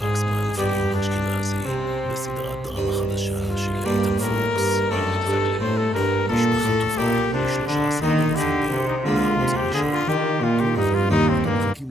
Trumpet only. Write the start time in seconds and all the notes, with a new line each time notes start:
Already playing: G#4
0.58 G4
0.95 D4
1.66 C4
3.49 F4
3.86 G4
4.20 A#4
4.91 A4
5.61 C5
5.78 A4
5.94 A#4
6.29 A4
6.98 G4
7.33 D4
7.68 D4
8.02 D#4
8.36 G4
8.88 D#4
9.05 F4
9.57 G4
9.74 G#4
9.93 F4
10.09 G4
10.44 F4
10.60 G4
10.78 D#4
10.95 F4
11.11 D#4
11.29 C4
11.46 A#3